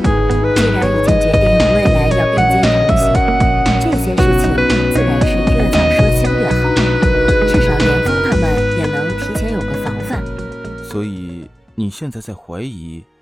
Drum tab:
CC |----------------|----------------|----------------|----------------|
HH |x-x-x-x-x-x-x-o-|x-x-x-x-x-x-x-o-|x-x-x-x-x-x-x-o-|x-x-x-x-x-x-x-o-|
TB |----x-------x---|----x-------x---|----x-------x---|----x-------x---|
SD |----o-------o---|----o-------o---|----o-------o---|----o-------o---|
BD |o-------o-o---o-|------o-o-o-----|o-------o-o---o-|------o-o-o-----|

CC |x---------------|----------------|
HH |xxxxxxxxxxxxxxxx|xxxxxxxxxxxxxxxx|
TB |----------------|----------------|
SD |----r-------r---|----r-------r---|
BD |o-------o-----o-|--------o-o-----|